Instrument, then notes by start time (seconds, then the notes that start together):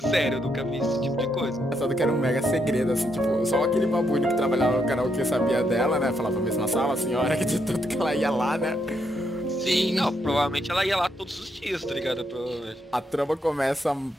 upright piano
0.04 A#1 D#5
0.25 A#3
0.44 C#3
0.62 F4
0.80 A#3 C#5
1.01 C#3
1.18 C5
1.41 A#3
1.61 C#3
1.82 F4
2.02 A#3 A#4
2.24 C#3
2.44 A#1 D#5
2.65 A3
2.83 F3
3.01 F4
3.18 A3 C#5
3.38 F3
3.53 C5
3.73 A3
3.91 F3
4.08 F4
4.24 A3 F5
4.45 F3
4.60 A#1 D#5
4.84 A#3
5.03 F#3
5.21 D#4
5.38 A#3 C#5
5.61 F#3
5.79 C5
6.03 A#3
6.27 F#3
6.50 D#4
6.73 A#3 A#4
6.98 F#3
7.19 A#1 D#5
7.44 A3
7.68 F3
7.92 C4
8.15 A3 C#5
8.39 F3
8.62 C5
8.88 A3
9.16 F3
9.43 C4
9.72 A3
10.00 F3
10.25 A#1 F2 A#4
11.81 F4 A#4
11.85 C#5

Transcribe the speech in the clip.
Sério, eu nunca vi esse tipo de coisa. Engraçado que era um mega segredo, assim, tipo, só aquele babuíno que trabalhava no karaokê sabia dela, né? Falava a mesma sala, a senhora que de tanto que ela ia lá, né? Sim. Não, provavelmente ela ia lá todos os dias, tá ligado? Provavelmente. A trama começa